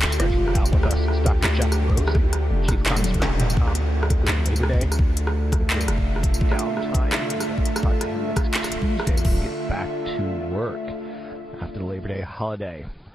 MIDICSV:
0, 0, Header, 1, 5, 480
1, 0, Start_track
1, 0, Key_signature, -1, "minor"
1, 0, Tempo, 355030
1, 986, Time_signature, 4, 2, 24, 8
1, 16547, End_track
2, 0, Start_track
2, 0, Title_t, "Soft synth lead"
2, 0, Program_c, 0, 80
2, 264, Note_on_c, 0, 65, 94
2, 745, Note_off_c, 0, 65, 0
2, 16547, End_track
3, 0, Start_track
3, 0, Title_t, "Synth drone"
3, 0, Program_c, 1, 95
3, 0, Note_on_c, 1, 50, 75
3, 0, Note_on_c, 1, 57, 97
3, 0, Note_on_c, 1, 65, 92
3, 0, Note_on_c, 1, 67, 83
3, 4806, Note_off_c, 1, 50, 0
3, 4822, Note_on_c, 1, 50, 86
3, 4825, Note_off_c, 1, 57, 0
3, 4825, Note_off_c, 1, 65, 0
3, 4852, Note_off_c, 1, 67, 0
3, 5426, Note_on_c, 1, 57, 97
3, 5971, Note_on_c, 1, 65, 87
3, 6188, Note_on_c, 1, 76, 72
3, 12490, Note_off_c, 1, 50, 0
3, 12504, Note_off_c, 1, 65, 0
3, 12506, Note_off_c, 1, 57, 0
3, 12506, Note_off_c, 1, 76, 0
3, 12506, Note_on_c, 1, 50, 75
3, 12585, Note_on_c, 1, 57, 69
3, 12661, Note_on_c, 1, 65, 79
3, 12727, Note_on_c, 1, 76, 80
3, 14370, Note_off_c, 1, 57, 0
3, 14370, Note_off_c, 1, 65, 0
3, 14372, Note_off_c, 1, 50, 0
3, 14373, Note_off_c, 1, 76, 0
3, 16547, End_track
4, 0, Start_track
4, 0, Title_t, "808-style bass"
4, 0, Program_c, 2, 38
4, 0, Note_on_c, 2, 38, 92
4, 249, Note_off_c, 2, 38, 0
4, 264, Note_on_c, 2, 29, 100
4, 969, Note_off_c, 2, 29, 0
4, 984, Note_on_c, 2, 38, 101
4, 1929, Note_off_c, 2, 38, 0
4, 1946, Note_on_c, 2, 38, 99
4, 2650, Note_off_c, 2, 38, 0
4, 2665, Note_on_c, 2, 38, 98
4, 3369, Note_off_c, 2, 38, 0
4, 3388, Note_on_c, 2, 29, 101
4, 4050, Note_off_c, 2, 29, 0
4, 4050, Note_on_c, 2, 28, 101
4, 4331, Note_off_c, 2, 28, 0
4, 4349, Note_on_c, 2, 28, 103
4, 4811, Note_off_c, 2, 28, 0
4, 4824, Note_on_c, 2, 38, 101
4, 5769, Note_off_c, 2, 38, 0
4, 5784, Note_on_c, 2, 38, 98
4, 6489, Note_off_c, 2, 38, 0
4, 6506, Note_on_c, 2, 38, 92
4, 7929, Note_off_c, 2, 38, 0
4, 7947, Note_on_c, 2, 29, 96
4, 8650, Note_off_c, 2, 29, 0
4, 12504, Note_on_c, 2, 26, 101
4, 12728, Note_off_c, 2, 26, 0
4, 16547, End_track
5, 0, Start_track
5, 0, Title_t, "Drums"
5, 26, Note_on_c, 9, 39, 116
5, 161, Note_off_c, 9, 39, 0
5, 166, Note_on_c, 9, 54, 76
5, 266, Note_off_c, 9, 54, 0
5, 266, Note_on_c, 9, 37, 82
5, 266, Note_on_c, 9, 42, 79
5, 266, Note_on_c, 9, 54, 39
5, 402, Note_off_c, 9, 37, 0
5, 402, Note_off_c, 9, 42, 0
5, 402, Note_off_c, 9, 54, 0
5, 403, Note_on_c, 9, 36, 60
5, 538, Note_off_c, 9, 36, 0
5, 643, Note_on_c, 9, 37, 53
5, 745, Note_on_c, 9, 36, 112
5, 747, Note_on_c, 9, 42, 62
5, 779, Note_off_c, 9, 37, 0
5, 880, Note_off_c, 9, 36, 0
5, 882, Note_off_c, 9, 42, 0
5, 886, Note_on_c, 9, 54, 67
5, 985, Note_on_c, 9, 36, 109
5, 1022, Note_off_c, 9, 54, 0
5, 1120, Note_off_c, 9, 36, 0
5, 1126, Note_on_c, 9, 37, 84
5, 1226, Note_on_c, 9, 42, 83
5, 1261, Note_off_c, 9, 37, 0
5, 1361, Note_off_c, 9, 42, 0
5, 1464, Note_on_c, 9, 37, 55
5, 1599, Note_off_c, 9, 37, 0
5, 1705, Note_on_c, 9, 36, 102
5, 1705, Note_on_c, 9, 42, 65
5, 1840, Note_off_c, 9, 36, 0
5, 1840, Note_off_c, 9, 42, 0
5, 1945, Note_on_c, 9, 37, 89
5, 1945, Note_on_c, 9, 39, 123
5, 2080, Note_off_c, 9, 37, 0
5, 2080, Note_off_c, 9, 39, 0
5, 2186, Note_on_c, 9, 42, 82
5, 2322, Note_off_c, 9, 42, 0
5, 2324, Note_on_c, 9, 37, 55
5, 2324, Note_on_c, 9, 54, 69
5, 2459, Note_off_c, 9, 37, 0
5, 2459, Note_off_c, 9, 54, 0
5, 2564, Note_on_c, 9, 36, 58
5, 2668, Note_on_c, 9, 42, 64
5, 2699, Note_off_c, 9, 36, 0
5, 2804, Note_off_c, 9, 42, 0
5, 2806, Note_on_c, 9, 37, 86
5, 2906, Note_on_c, 9, 36, 116
5, 2941, Note_off_c, 9, 37, 0
5, 3041, Note_off_c, 9, 36, 0
5, 3147, Note_on_c, 9, 37, 56
5, 3147, Note_on_c, 9, 42, 83
5, 3282, Note_off_c, 9, 37, 0
5, 3282, Note_off_c, 9, 42, 0
5, 3626, Note_on_c, 9, 36, 105
5, 3630, Note_on_c, 9, 37, 84
5, 3630, Note_on_c, 9, 42, 68
5, 3630, Note_on_c, 9, 54, 40
5, 3761, Note_off_c, 9, 36, 0
5, 3766, Note_off_c, 9, 37, 0
5, 3766, Note_off_c, 9, 42, 0
5, 3766, Note_off_c, 9, 54, 0
5, 3868, Note_on_c, 9, 38, 62
5, 3868, Note_on_c, 9, 39, 120
5, 4003, Note_off_c, 9, 38, 0
5, 4003, Note_off_c, 9, 39, 0
5, 4009, Note_on_c, 9, 48, 60
5, 4009, Note_on_c, 9, 54, 71
5, 4111, Note_off_c, 9, 48, 0
5, 4111, Note_off_c, 9, 54, 0
5, 4111, Note_on_c, 9, 42, 83
5, 4111, Note_on_c, 9, 48, 78
5, 4111, Note_on_c, 9, 54, 42
5, 4244, Note_on_c, 9, 36, 64
5, 4246, Note_off_c, 9, 42, 0
5, 4246, Note_off_c, 9, 48, 0
5, 4246, Note_off_c, 9, 54, 0
5, 4248, Note_on_c, 9, 42, 39
5, 4248, Note_on_c, 9, 47, 73
5, 4351, Note_on_c, 9, 38, 86
5, 4379, Note_off_c, 9, 36, 0
5, 4383, Note_off_c, 9, 42, 0
5, 4383, Note_off_c, 9, 47, 0
5, 4486, Note_off_c, 9, 38, 0
5, 4591, Note_on_c, 9, 42, 66
5, 4591, Note_on_c, 9, 45, 102
5, 4726, Note_off_c, 9, 42, 0
5, 4726, Note_off_c, 9, 45, 0
5, 4729, Note_on_c, 9, 45, 86
5, 4729, Note_on_c, 9, 54, 68
5, 4825, Note_on_c, 9, 36, 116
5, 4864, Note_off_c, 9, 45, 0
5, 4864, Note_off_c, 9, 54, 0
5, 4960, Note_off_c, 9, 36, 0
5, 4969, Note_on_c, 9, 37, 56
5, 5071, Note_on_c, 9, 42, 79
5, 5104, Note_off_c, 9, 37, 0
5, 5206, Note_off_c, 9, 42, 0
5, 5446, Note_on_c, 9, 37, 80
5, 5545, Note_on_c, 9, 36, 106
5, 5548, Note_on_c, 9, 42, 66
5, 5581, Note_off_c, 9, 37, 0
5, 5680, Note_off_c, 9, 36, 0
5, 5683, Note_off_c, 9, 42, 0
5, 5785, Note_on_c, 9, 37, 58
5, 5785, Note_on_c, 9, 39, 121
5, 5920, Note_off_c, 9, 37, 0
5, 5920, Note_off_c, 9, 39, 0
5, 6025, Note_on_c, 9, 42, 81
5, 6160, Note_off_c, 9, 42, 0
5, 6164, Note_on_c, 9, 54, 62
5, 6265, Note_on_c, 9, 37, 86
5, 6299, Note_off_c, 9, 54, 0
5, 6400, Note_off_c, 9, 37, 0
5, 6402, Note_on_c, 9, 36, 61
5, 6506, Note_on_c, 9, 42, 67
5, 6538, Note_off_c, 9, 36, 0
5, 6642, Note_off_c, 9, 42, 0
5, 6647, Note_on_c, 9, 37, 54
5, 6647, Note_on_c, 9, 54, 66
5, 6744, Note_on_c, 9, 36, 120
5, 6782, Note_off_c, 9, 37, 0
5, 6782, Note_off_c, 9, 54, 0
5, 6880, Note_off_c, 9, 36, 0
5, 6987, Note_on_c, 9, 42, 85
5, 7123, Note_off_c, 9, 42, 0
5, 7127, Note_on_c, 9, 37, 78
5, 7262, Note_off_c, 9, 37, 0
5, 7465, Note_on_c, 9, 36, 108
5, 7471, Note_on_c, 9, 37, 51
5, 7471, Note_on_c, 9, 42, 65
5, 7601, Note_off_c, 9, 36, 0
5, 7607, Note_off_c, 9, 37, 0
5, 7607, Note_off_c, 9, 42, 0
5, 7710, Note_on_c, 9, 39, 127
5, 7845, Note_off_c, 9, 39, 0
5, 7851, Note_on_c, 9, 54, 68
5, 7952, Note_on_c, 9, 37, 81
5, 7952, Note_on_c, 9, 42, 87
5, 7986, Note_off_c, 9, 54, 0
5, 8085, Note_on_c, 9, 36, 62
5, 8087, Note_off_c, 9, 37, 0
5, 8087, Note_off_c, 9, 42, 0
5, 8220, Note_off_c, 9, 36, 0
5, 8330, Note_on_c, 9, 37, 50
5, 8427, Note_on_c, 9, 36, 107
5, 8433, Note_on_c, 9, 42, 68
5, 8466, Note_off_c, 9, 37, 0
5, 8562, Note_off_c, 9, 36, 0
5, 8568, Note_off_c, 9, 42, 0
5, 8571, Note_on_c, 9, 54, 60
5, 8668, Note_on_c, 9, 36, 121
5, 8706, Note_off_c, 9, 54, 0
5, 8803, Note_off_c, 9, 36, 0
5, 8809, Note_on_c, 9, 37, 72
5, 8910, Note_on_c, 9, 42, 81
5, 8944, Note_off_c, 9, 37, 0
5, 9045, Note_off_c, 9, 42, 0
5, 9152, Note_on_c, 9, 37, 50
5, 9287, Note_off_c, 9, 37, 0
5, 9387, Note_on_c, 9, 36, 110
5, 9393, Note_on_c, 9, 42, 66
5, 9522, Note_off_c, 9, 36, 0
5, 9528, Note_off_c, 9, 42, 0
5, 9632, Note_on_c, 9, 37, 76
5, 9632, Note_on_c, 9, 39, 126
5, 9767, Note_off_c, 9, 37, 0
5, 9767, Note_off_c, 9, 39, 0
5, 9872, Note_on_c, 9, 42, 81
5, 10007, Note_off_c, 9, 42, 0
5, 10010, Note_on_c, 9, 37, 50
5, 10010, Note_on_c, 9, 54, 64
5, 10145, Note_off_c, 9, 37, 0
5, 10145, Note_off_c, 9, 54, 0
5, 10245, Note_on_c, 9, 36, 62
5, 10349, Note_on_c, 9, 42, 67
5, 10380, Note_off_c, 9, 36, 0
5, 10484, Note_off_c, 9, 42, 0
5, 10490, Note_on_c, 9, 37, 74
5, 10490, Note_on_c, 9, 54, 60
5, 10586, Note_on_c, 9, 36, 121
5, 10625, Note_off_c, 9, 37, 0
5, 10625, Note_off_c, 9, 54, 0
5, 10721, Note_off_c, 9, 36, 0
5, 10830, Note_on_c, 9, 37, 53
5, 10830, Note_on_c, 9, 42, 80
5, 10965, Note_off_c, 9, 37, 0
5, 10965, Note_off_c, 9, 42, 0
5, 11305, Note_on_c, 9, 36, 106
5, 11311, Note_on_c, 9, 37, 77
5, 11311, Note_on_c, 9, 42, 64
5, 11311, Note_on_c, 9, 54, 33
5, 11440, Note_off_c, 9, 36, 0
5, 11446, Note_off_c, 9, 37, 0
5, 11446, Note_off_c, 9, 42, 0
5, 11446, Note_off_c, 9, 54, 0
5, 11547, Note_on_c, 9, 39, 127
5, 11682, Note_off_c, 9, 39, 0
5, 11684, Note_on_c, 9, 37, 52
5, 11684, Note_on_c, 9, 54, 66
5, 11785, Note_on_c, 9, 42, 80
5, 11819, Note_off_c, 9, 37, 0
5, 11819, Note_off_c, 9, 54, 0
5, 11920, Note_off_c, 9, 42, 0
5, 11923, Note_on_c, 9, 36, 65
5, 12058, Note_off_c, 9, 36, 0
5, 12162, Note_on_c, 9, 37, 76
5, 12263, Note_on_c, 9, 36, 105
5, 12263, Note_on_c, 9, 42, 62
5, 12297, Note_off_c, 9, 37, 0
5, 12398, Note_off_c, 9, 42, 0
5, 12399, Note_off_c, 9, 36, 0
5, 12403, Note_on_c, 9, 54, 60
5, 12501, Note_on_c, 9, 49, 84
5, 12504, Note_on_c, 9, 36, 106
5, 12538, Note_off_c, 9, 54, 0
5, 12637, Note_off_c, 9, 49, 0
5, 12639, Note_off_c, 9, 36, 0
5, 16547, End_track
0, 0, End_of_file